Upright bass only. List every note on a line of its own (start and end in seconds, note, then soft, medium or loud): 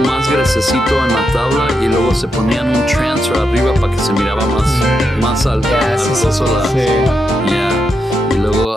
0.06 0.40 C2 medium
0.46 0.65 F2 loud
0.69 0.85 D#2 loud
0.87 1.22 D2 medium
1.28 1.63 C2 medium
1.70 2.05 F1 medium
2.11 2.30 A#1 loud
2.33 2.49 C2 loud
2.52 2.87 D2 medium
2.93 3.28 F2 medium
3.35 3.70 C2 medium
3.76 3.95 F1 loud
3.99 4.15 A1 loud
4.18 4.53 C2 medium
4.59 4.94 C2 loud
5.01 5.36 F1 loud
5.41 5.60 C2 loud
5.64 5.80 A1 medium
5.83 6.18 G1 medium
6.24 6.59 G1 medium
6.66 7.01 C2 medium
7.07 7.25 F1 loud
7.29 7.45 A#1 loud
7.48 7.83 C2 medium
7.89 8.24 A1 loud
8.31 8.66 F1 medium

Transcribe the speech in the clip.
más gresecito en la tabla y luego se ponían un transfer arriba para que se miraba más, más al, Mm, ya, sí, sí, sí. la, Sí. Simón. Yeah. Y luego